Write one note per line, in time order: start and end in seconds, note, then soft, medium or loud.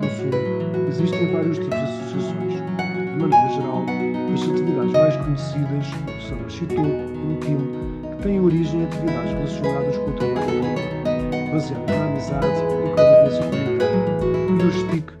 0.03 1.65 A2 medium
0.03 0.29 C#5 medium
0.18 0.73 F#4 soft
0.32 0.86 E4 soft
0.32 1.10 B4 medium
0.45 0.98 F#3 soft
0.60 1.42 E3 soft
0.74 1.27 F#4 soft
0.87 1.41 E4 soft
0.99 1.56 F#3 soft
1.12 1.66 C#5 medium
1.28 1.69 F#4 soft
1.42 1.69 E4 soft
1.57 1.70 F#3 soft
1.71 3.28 A#2 medium
1.71 2.74 E5 medium
1.85 2.39 F#4 soft
2.00 2.53 C#4 soft
2.13 2.66 F#3 soft
2.27 3.06 E3 soft
2.40 2.93 F#4 soft
2.54 3.06 C#4 soft
2.67 3.19 F#3 soft
2.79 3.29 F#5 medium
2.94 3.32 F#4 soft
3.07 3.32 C#4 soft
3.20 3.32 F#3 soft
3.32 4.92 B2 medium
3.32 3.84 G#5 medium
3.46 3.99 F#4 soft
3.61 4.13 D#4 soft
3.74 4.26 F#3 soft
3.88 4.68 B3 soft
3.88 4.38 F#5 medium
4.00 4.53 F#4 soft
4.14 4.65 D#4 soft
4.28 4.81 F#3 soft
4.54 4.95 F#4 soft
4.67 4.94 D#4 soft
4.82 4.95 F#3 soft
4.94 6.04 C#3 medium
4.94 6.03 D#5 medium
5.11 5.64 E4 soft
5.25 5.52 C#4 soft
5.39 5.92 E3 soft
5.53 5.79 C#4 soft
5.65 6.07 E4 soft
5.81 6.08 C#4 soft
5.94 6.07 E3 soft
6.07 6.66 A2 soft
6.07 6.65 C#5 medium
6.24 6.68 E4 soft
6.39 6.68 C#4 soft
6.53 6.68 E3 soft
6.70 8.47 B2 soft
6.70 6.76 F#4 medium
6.77 6.83 G#4 soft
6.83 7.44 D#4 soft
6.83 7.84 F#4 medium
6.99 7.28 B3 soft
7.14 7.72 D#3 soft
7.30 7.58 B3 soft
7.45 8.02 D#4 soft
7.59 8.18 B3 soft
7.73 8.33 D#3 soft
8.03 8.50 D#4 soft
8.19 8.50 B3 soft
8.34 8.49 D#3 soft
8.50 9.93 E3 medium
8.64 8.93 G#3 soft
8.79 9.08 B3 soft
8.94 9.22 G#3 soft
9.07 9.35 B3 soft
9.07 9.63 E4 medium
9.23 9.50 G#3 soft
9.36 9.65 B3 soft
9.51 9.92 G#3 soft
9.64 9.80 G#4 medium
9.64 10.18 B4 medium
9.80 10.06 B3 soft
9.93 10.21 G#3 soft
10.08 10.21 B3 soft
10.20 11.84 B2 medium
10.20 10.34 F#4 medium
10.20 10.35 B4 medium
10.36 10.61 D#3 soft
10.36 10.49 E4 soft
10.36 10.48 G#4 medium
10.48 10.76 B3 soft
10.48 10.62 F#4 medium
10.48 10.62 A4 medium
10.62 10.90 D#3 soft
10.62 10.77 G#4 medium
10.62 10.76 B4 medium
10.76 11.04 B3 soft
10.76 11.03 A4 medium
10.76 11.04 C#5 medium
10.91 11.18 D#3 soft
11.05 11.45 B3 soft
11.05 11.32 B4 medium
11.05 11.32 D#5 medium
11.19 11.61 D#3 soft
11.32 11.84 D#5 medium
11.32 11.85 F#5 medium
11.46 11.73 B3 soft
11.62 11.89 D#3 soft
11.75 11.88 B3 soft
11.88 13.48 G#2 medium
11.88 12.39 B4 medium
11.88 12.40 E5 loud
12.00 12.41 E4 soft
12.15 12.43 B3 soft
12.27 12.84 E3 soft
12.42 13.25 G#3 soft
12.42 12.71 G#4 medium
12.42 12.95 B4 medium
12.56 13.11 E4 medium
12.71 12.98 B3 medium
12.86 13.38 E3 medium
12.97 13.49 B4 medium
12.97 13.50 D#5 medium
13.13 13.53 E4 medium
13.25 13.53 B3 soft
13.39 13.52 E3 medium
13.52 14.95 A2 medium
13.52 13.78 A4 medium
13.52 13.78 C#5 medium
13.66 13.80 F#4 medium
13.80 14.33 E4 medium
13.80 14.57 G#4 medium
13.80 14.57 B4 loud
13.93 14.06 F#3 medium
14.07 14.47 E3 medium
14.21 14.72 F#4 medium
14.34 14.88 E4 medium
14.48 14.95 F#3 medium
14.59 14.95 A4 medium
14.59 14.95 C#5 loud
14.74 14.95 F#4 medium
14.89 14.95 E4 medium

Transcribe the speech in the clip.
no sul, existem vários tipos de associações. De maneira geral, as atividades mais conhecidas são Chitoco, Antimo, que têm origem em atividades relacionadas com o trabalho agrícola, baseadas na amizade e convivência comunitária, e o STIC,